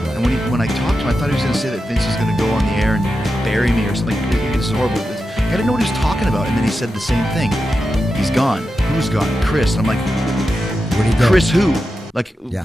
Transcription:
0.05 C5, open hi-hat
0.24 A1 A2 E3 A3 A4, kick, open hi-hat
0.46 A1 A2 E3, open hi-hat
0.66 C2 C3 G3 C4, snare, open hi-hat
0.88 D2 D3 A3 D4 A4, kick, open hi-hat
1.10 A1 A2 E3, kick, open hi-hat
1.30 C2 C3 G3 C4 C5, open hi-hat
1.54 D5, snare, open hi-hat
1.75 E5, open hi-hat
1.96 A1 A2 E3 A3, kick, open hi-hat
2.17 A1 A2 E3 A5, open hi-hat
2.38 C2 C3 G3 C4 A5, snare, open hi-hat
2.60 D2 D3 A3 D4, kick, open hi-hat
2.81 A1 A2 E3, kick, open hi-hat
3.03 C2 C3 G3 C4, open hi-hat
3.25 C2 C3 G3 C4, snare, open hi-hat
3.46 open hi-hat
3.68 A1 A2 E3 A3, kick, open hi-hat
3.89 A1 A2 E3, open hi-hat
4.10 C2 C3 G3 C4, snare, open hi-hat
4.32 D2 D3 A3 D4 A4, kick, open hi-hat
4.54 A1 A2 E3, kick, open hi-hat
4.74 C2 C3 G3 C4 C5, open hi-hat
4.95 D5, snare, open hi-hat
5.17 E5, open hi-hat
5.37 A1 A2 E3 A3, kick, open hi-hat
5.59 A1 A2 E3 A5, open hi-hat
5.80 C2 C3 G3 C4 A5, snare, open hi-hat
6.02 D2 D3 A3 D4, kick, open hi-hat
6.23 A1 A2 E3, kick, open hi-hat
6.44 C2 C3 G3 C4, open hi-hat
6.67 snare, open hi-hat
6.88 open hi-hat
6.96 C6
7.09 A1 A2 E3 A3 A5, kick, open hi-hat
7.25 G5
7.30 A1 A2 E3, open hi-hat
7.40 A5
7.51 C2 C3 G3 C4 G5, snare, open hi-hat
7.69 D2 D3 A3 E5, kick
7.73 D4, open hi-hat
7.81 D#5
7.94 A1 A2 E3 D5, kick, open hi-hat
8.11 C3 E5
8.15 C2 G3 C4, open hi-hat
8.23 D5
8.36 C5, snare, open hi-hat
8.52 A4
8.57 open hi-hat
8.68 C5
8.78 A1 A2 E3 A3 A4, kick, open hi-hat
8.94 A4
8.99 A1 A2 E3, open hi-hat
9.20 C2 C3 G3 C4, snare, open hi-hat
9.42 D2 D3 A3 D4, kick, open hi-hat
9.63 A1 A2 E3, kick, open hi-hat
9.84 C2 C3 G3 C4, open hi-hat
10.05 C2 C3 G3 C4, snare
10.16 snare
10.27 snare
10.38 snare
10.48 A1 A2 E3 A3, kick, crash
10.69 A1 A2 E3, crash
10.91 C2 C3 G3 C4, snare, crash
11.12 D2 D3 A3 D4, kick, crash
11.33 A1 A2 E3, kick, crash
11.54 C2 C3 G3 C4, crash
11.74 snare, crash
11.97 crash

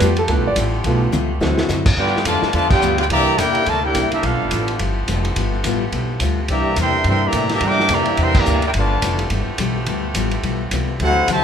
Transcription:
Already playing: F3 A3 B3 G4
0.00 F2 G3 B3 F4 G4 A4, kick, hi-hat pedal, ride
0.16 A4, ride
0.26 D2 G3 A3 B3 F4 A#4, kick, ride
0.31 A4 B4
0.37 B1
0.46 G1 D5
0.56 A1 G3 B3 F4 A4, kick, hi-hat pedal, ride
0.84 B1 G3 A3 B3 F4 A4, kick, ride
1.12 C#2 G3 B3 F4 A4, hi-hat pedal, high tom
1.40 D2 D3 F#3 C4 E4 F#4 A4, snare
1.58 snare
1.68 F#2 D3 C4 F#4 A4, snare, hi-hat pedal
1.86 kick, crash
1.96 G2 F3 G3 A3 B3 D4 F4 G4 A4 B4 D5 G5, kick
2.06 snare
2.16 snare
2.25 F2 D3 F3 G3 A3 B3 F4 A4 B4 D5 A5, kick, hi-hat pedal, ride
2.42 muted upright bass stroke, snare
2.53 E2 D3 F3 G3 A3 B3 F4 A4 B4 D5 A5, kick, ride
2.69 B3 D4 F4 G4 B4 D5 G5, kick, crash
2.81 D2 G3 B3 F4 A4, hi-hat pedal
2.97 B3 D4 F4 G4 B4 D5 G5, ride
3.08 C2 C3 D3 E3 G3 A#3 C4 D4 E4 G4 D5 E5 A#5, kick, ride
3.38 E2 C3 A#3 D4 E4 G4 A#4 D5 G5, kick, hi-hat pedal, ride
3.55 ride
3.66 D2 C3 A3 A#3 D4 E4 F4 A#4 D5 A5, kick, ride
3.83 A#3 E4 G4 A#4 D5 G5
3.95 C2 C3 A#3 D4 E4, kick, hi-hat pedal, ride
4.11 G3 A#3 D4 E4 G4 A#4 E5, muted upright bass stroke, ride
4.22 B1 F3 G3 A3 B3 D4 F4 G4 A4 B4 F5, kick, ride
4.34 G1
4.43 F1
4.51 A1 G3 B3 F4 A4, kick, hi-hat pedal, ride
4.68 ride
4.79 G1 G3 B3 F4 A4, kick, ride
5.08 F1 G3 B3 F4 A4, kick, hi-hat pedal, ride
5.25 ride
5.36 G1 G3 B3 F4 A4, kick, ride
5.64 A1 G3 B3 F4 A4, kick, hi-hat pedal, ride
5.92 B1 G3 B3 F4 A4, kick, ride
6.20 D2 G3 B3 F4 A4, kick, hi-hat pedal, ride
6.48 C2 C3 D3 E3 G3 A#3 C4 D4 E4 G4 D5 E5 A#5, kick, ride
6.76 E2 C3 E3 G3 A#3 C4 D4 E4 A#4 E5 G5 C6, kick, hi-hat pedal, ride
7.04 G2 C3 E3 G3 A#3 C4 D4 E4, kick, ride
7.08 A#4 E5 G5 C6
7.24 E3 G3 A#3 G4 D5 E5 A#5
7.33 A2 C3 A#3 D4 E4, kick, hi-hat pedal, ride
7.49 E3 G3 A#3 E5 A#5, snare, ride
7.53 G4 D5
7.61 G2 C3 G3 A#3 D4 E4, kick, ride
7.65 A#4 E5 G5 D6
7.70 snare
7.80 snare
7.89 F2 C3 E3 G3 A#3 D4 E4 G4, kick, hi-hat pedal, ride
7.93 A#3 D5 E5 A#5
8.05 ride
8.17 E2 C3 E3 G3 A#3 C4 D4 E4, kick, ride
8.22 A#4 E5 G5 C6
8.35 E3 G3 A#3 G4 D5, kick, crash
8.39 E5 A#5
8.46 D2 C3 A#3 D4 E4, hi-hat pedal
8.62 A#3 E4 G4, ride
8.66 E4 A#4 D5 G5
8.74 G1 D3 F3 G3 A3 B3 F4 G4 A4 B4 D5 A5, kick, ride
9.02 F1 G3 B3 F4 A4, kick, hi-hat pedal, ride
9.19 ride
9.30 G1 G3 B3 F4 A4, kick, ride
9.48 muted upright bass stroke
9.58 B1 G3 B3 F4 A4, kick, hi-hat pedal, ride
9.86 D2 G3 B3 F4 A4, kick, ride
10.15 A1 G3 B3 F4 A4, kick, hi-hat pedal, ride
10.31 ride
10.43 B1 G3 B3 F4 A4, kick, ride
10.71 C2 G3 B3 F4 A4, kick, hi-hat pedal, ride
10.99 D2 D3 F#3 A3 C4 E4 F#4 A4, kick, ride
11.03 E4 C5 F#5
11.28 F#2 C3 D3 F#3 A3 C4 E4 F#4, kick, hi-hat pedal, ride
11.32 C5 E5 A5
11.37 D2

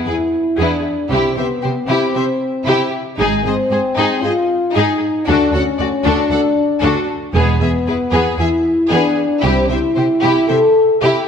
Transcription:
0.06 E2 E4 G#4 B4
0.58 E2 B3 D4 E4 G#4
1.10 C2 C3 C4 E4 G4
1.36 C3 B3 G4 C5 E5
1.62 C3 G4 C5
1.87 C3 C4 E4 G4
2.15 C3 G4 C5 E5
2.66 C3 E4 G4
3.19 G#1 G#2 G#3 D#4 G#4
3.44 G#2 C4 G#4 C5 D#5
3.71 G#2 G#4 C5
3.97 G#2 D#4 G#4
4.21 G#2 F4 G#4 C5 D#5
4.74 G#2 D#4 G#4
5.26 D2 D4 F#4 A4
5.53 D2 C#4 F#4 A4 F#5
5.79 D2 F#4 D5
6.04 D2 D4 F#4 A4
6.31 D2 F#4 A4 F#5
6.81 D2 D4 F#4 A4
7.33 E1 E2 G#3 B3 G#4
7.60 E2 B3 G#4 E5
7.87 E2 E4 G#4 B4
8.12 E2 B3 G#4
8.38 E2 E4 G#4 E5
8.90 E2 B3 D4 G#4
9.43 C2 C3 C4 E4 G4
9.68 C3 E4 G4 C5 E5
9.96 C3 G4 C5
10.22 C3 E4 G4
10.48 C3 G4 A4 C5 E5
11.01 C3 E4 G4

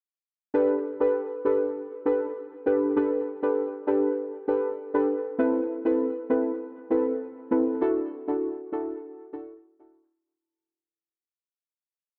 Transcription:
0.54 D4 G4 A4 B4
1.00 D4 G4 A4 B4
1.45 D4 G4 A4 B4
2.06 D4 G4 A4 B4
2.66 D4 G4 A4 B4
2.96 D4 G4 A4 B4
3.43 D4 G4 A4 B4
3.87 D4 G4 A4 B4
4.48 D4 G4 A4 B4
4.94 D4 G4 A4 B4
5.39 C4 E4 A4 B4
5.85 C4 E4 A4 B4
6.30 C4 E4 A4 B4
6.90 C4 E4 A4 B4
7.51 C4 E4 A4 B4
7.81 D4 E4 F#4 A4
8.28 D4 E4 F#4 A4
8.72 D4 E4 F#4 A4
9.33 D4 E4 F#4 A4
9.79 D4 E4 F#4 A4

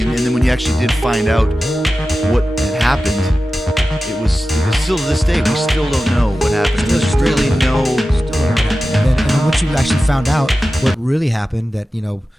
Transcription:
Already playing: D#4 F#4 A#4 D#5
0.06 D#3
0.17 open hi-hat
0.41 D#2, kick
0.65 D#2, open hi-hat
0.78 A#2
0.89 D#3, kick, clap
1.02 G#4
1.13 open hi-hat
1.26 D#2
1.37 D#2, kick
1.61 D#3, open hi-hat
1.85 C#3, kick, clap
1.98 D#3
2.09 D#2, open hi-hat
2.22 F#2
2.33 D#3, kick
2.57 C#2, open hi-hat
2.81 kick, clap
2.94 D#2
3.05 D#2, open hi-hat
3.18 F#2
3.29 D#2, kick
3.53 D#1, open hi-hat
3.66 F2
3.77 D#2, kick, clap
3.90 D#3
4.01 open hi-hat
4.25 D#2, kick
4.49 D#2, open hi-hat
4.62 A#2
4.73 D#3, kick, clap
4.97 open hi-hat
5.10 D#2
5.21 D#2 D#3 A#3 A#4 D#5, kick
5.34 snare
5.45 D#3, snare, open hi-hat
5.69 C#3, kick, clap
5.82 D#3
5.93 D#2, open hi-hat
6.06 F#2, snare
6.17 D#3, kick
6.41 C#2 G#4, open hi-hat
6.65 kick, clap
6.78 D#2, snare
6.89 D#2, open hi-hat
7.02 F#2, snare
7.13 D#2 G#4, kick
7.26 snare
7.37 D#1, snare, open hi-hat
7.50 F2
7.61 D#2, kick, clap
7.74 D#3 G#4
7.85 open hi-hat
7.98 snare
8.09 D#2, kick
8.33 D#2, open hi-hat
8.46 A#2
8.57 D#3, kick, clap
8.70 snare
8.81 open hi-hat
8.94 G#2, snare
9.05 D#2, kick
9.18 snare
9.29 D#3, snare, open hi-hat
9.53 C#3, kick, clap
9.66 D#3
9.77 D#2, open hi-hat
9.90 F#2, snare
10.01 D#3, kick
10.25 C#2, open hi-hat
10.49 kick, clap
10.62 D#2, snare
10.73 D#2, open hi-hat
10.86 F#2, snare

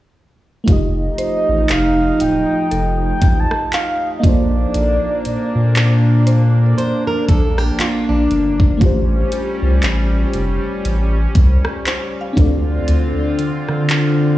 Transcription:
0.64 F1 F3 A3 D#4, kick, closed hi-hat
0.68 F4 G4
0.72 D#5
1.18 C5 D#5, closed hi-hat
1.49 A1
1.69 F1 F5, clap, closed hi-hat
2.20 D1 G5, closed hi-hat
2.71 F1 A4, closed hi-hat
3.06 G5
3.22 A1, kick, closed hi-hat
3.40 A5
3.51 cross-stick
3.73 F5, clap, closed hi-hat
4.19 A#3 D4 D#5
4.24 A#1 A#3 D4 F4 A4 D5, kick, closed hi-hat
4.28 C5
4.74 A#1, closed hi-hat
5.25 A#2, closed hi-hat
5.55 A#2
5.76 clap, closed hi-hat
6.27 C5, closed hi-hat
6.78 C5, closed hi-hat
7.07 A#4
7.29 A#1 A4, kick, closed hi-hat
7.58 G4, cross-stick
7.79 F4, clap, closed hi-hat
8.09 A#1 D4
8.31 G1, closed hi-hat
8.60 kick
8.77 A3 C#4, kick, closed hi-hat
8.81 A1 G3 C#4 F4 G4
8.85 C5
9.32 G4, closed hi-hat
9.62 C2
9.83 A1, clap, closed hi-hat
10.33 F1, closed hi-hat
10.85 A1, closed hi-hat
11.35 C2, kick, closed hi-hat
11.65 cross-stick
11.86 C5, clap, closed hi-hat
12.21 F5
12.33 D3 C4 D4 F4, kick
12.37 D2 F4 A4, closed hi-hat
12.41 D5
12.88 D2, closed hi-hat
13.39 D3, closed hi-hat
13.69 D3, cross-stick
13.90 clap, closed hi-hat

